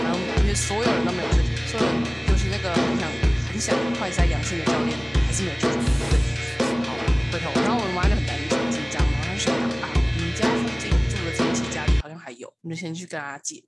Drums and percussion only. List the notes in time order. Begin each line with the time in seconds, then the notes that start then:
0.14 ride
0.27 snare
0.37 kick, ride
0.61 ride
0.83 snare, clap, ride
1.09 ride
1.21 snare
1.32 kick, ride
1.56 ride
1.79 snare, clap, ride
2.05 ride
2.28 kick, ride
2.52 ride
2.75 snare, clap, ride
3.00 ride
3.23 kick, ride
3.47 ride
3.71 snare, clap, ride
3.95 ride
4.19 kick, ride
4.43 ride
4.67 snare, clap, ride
4.91 ride
5.14 kick, ride
5.39 ride
5.63 snare, clap, ride
5.87 kick, ride
5.99 snare
6.11 kick, ride
6.35 ride
6.59 snare, clap, ride
6.84 ride
6.96 snare
7.07 kick, ride
7.32 ride
7.55 snare, clap, ride
7.79 ride
8.03 kick, ride
8.28 ride
8.51 snare, clap, ride
8.75 ride
8.99 kick, ride
9.23 ride
9.47 snare, clap, ride
9.71 ride
9.95 kick, ride
10.19 ride
10.43 snare, clap, ride
10.67 ride
10.91 kick, ride
11.16 ride
11.39 snare, clap, ride
11.64 ride
11.88 kick, ride